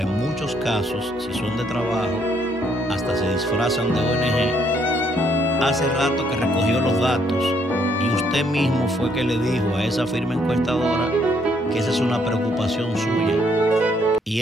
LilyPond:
<<
  \new Staff \with { instrumentName = "Violin" } { \time 3/4 \key b \major \tempo 4 = 140 dis''4. ais'8 b'4 | cis''4. dis''8 e''4 | dis''4. b'8 cis''4 | dis''4. e''8 fis''4 |
e''4. b'8 cis''4 | e''4. b'8 cis''4 | d''4. a'8 ais'4 | b'2~ b'8 r8 |
\key e \major r4 cis''4 b'4 | e''4 b'4 dis''4 | cis''4 fis''4 e''4 | }
  \new Staff \with { instrumentName = "Cello" } { \time 3/4 \key b \major fis'4 gis'4 fis'4 | e'2. | dis'4 gis'2 | fis'2 dis'4 |
cis'4 gis'4 e'4 | dis'4 cis'2 | b4 b4 cis'4 | dis'4 gis'8 fis'8 dis'8 fis'8 |
\key e \major b8. dis'16 e'8. gis'16 fis'8 e'8 | b2~ b8 r8 | e'8. gis'16 a'8. cis''16 b'8 a'8 | }
  \new Staff \with { instrumentName = "Grand piano" } { \time 3/4 \key b \major b,,4 <dis' fis' b'>4 <dis' fis' b'>4 | b,,4 <e' fis' ais'>4 <e' fis' ais'>4 | b,,4 <dis' fis' b'>4 <dis' fis' b'>4 | dis,4 <dis' fis' b'>4 <dis' fis' b'>4 |
e,4 <cis' gis' cis''>4 <cis' gis' cis''>4 | fis,4 <ais fis' cis''>4 <ais fis' cis''>4 | <g, g d' b'>4 <g, f f' b'>4 <fis, fis e' cis''>4 | b,,4 <fis dis' b'>4 <fis dis' b'>4 |
\key e \major e,8 b,8 e'8 b'8 e''8 gis'8 | gis,8 gis8 e'8 b'8 e''8 b'8 | a,8 e8 e'8 a'8 e''8 cis''8 | }
  \new Staff \with { instrumentName = "Viola" } { \time 3/4 \key b \major b2. | ais2. | b2.~ | b2. |
cis'2. | ais2. | b2 e'4 | dis'2~ dis'8 r8 |
\key e \major b8. dis'16 e'8. gis'16 fis'8 e'8 | b2~ b8 r8 | e'8. gis'16 a'8. cis''16 b'8 a'8 | }
>>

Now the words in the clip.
en muchos casos, si son de trabajo, hasta se disfrazan de ONG, hace rato que recogió los datos y usted mismo fue que le dijo a esa firma encuestadora que esa es una preocupación suya. Y